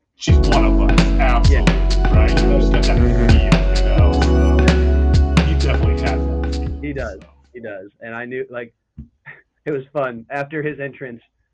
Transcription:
0.27 F#1 E3 A3 C#4 F#4 F#5, kick
0.43 shaker
0.48 E3 A3, cross-stick, shaker
0.54 C#4 E4 E5
0.73 C#5
0.89 cross-stick
0.98 snare, shaker
1.44 kick, shaker
1.67 snare
1.77 A5
1.90 shaker
2.05 cross-stick
2.12 E3 A3 C#4, kick
2.16 F#4
2.28 shaker
2.33 E3 A3
2.37 C#4 F#4, cross-stick, shaker
2.74 cross-stick
2.83 shaker
2.97 kick
3.29 kick, cross-stick, shaker
3.52 snare
3.75 shaker
3.96 C#2 E3 B3 C#4 G#4, kick
4.07 G#4
4.13 shaker
4.17 E3 B3
4.22 C#4 F#4, cross-stick, shaker
4.59 cross-stick
4.68 snare, shaker
4.94 B4
5.14 kick, shaker
5.37 snare
5.60 shaker
5.74 cross-stick
5.81 E3 B3 C#4, kick
5.85 G#4
5.97 shaker
6.02 E3 B3
6.06 C#4 G#4, cross-stick, shaker
6.44 cross-stick
6.52 shaker
6.66 kick
6.98 kick, cross-stick, shaker
7.21 snare
7.44 cross-stick, shaker

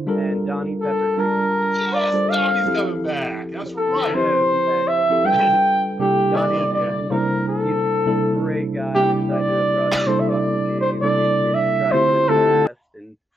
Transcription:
0.07 G3 D4 F4 A4 A#4
0.81 A4
1.17 G3 D4 F4 A#4 A5
1.93 D5
2.13 G3 D4 F4 A4 C5
2.29 F5
2.66 F3 C4 E4 G4 A4
3.77 A4
4.14 F3 C4 E4 G4 B4 C5
4.22 C5
4.88 E5
5.10 F3 C4 E4 G4 A4
5.25 G3 D4 F4 A4 B4 G5
5.99 C3 G3 A#3 D4 E4 G4 A4
6.36 D5
6.74 D5
7.10 C3 G3 A#3 D4 E4 A#4 C5
7.48 A4
8.06 C3 G3 A#3 D4 E4 A4
8.95 C3 G3 A#3 D4 D#4 G4
9.03 E4
9.32 D5
10.06 C3 G3 A#3 D4 E4 A4 C5
10.20 E5
10.29 D5
10.80 C5
11.01 C3 G3 A#3 D4 E4 A4 D5
11.54 E5
11.91 D3 A3 C4 E4 F4 G4 C5
12.29 D3 A3 C4 E4 F4 G4 A4

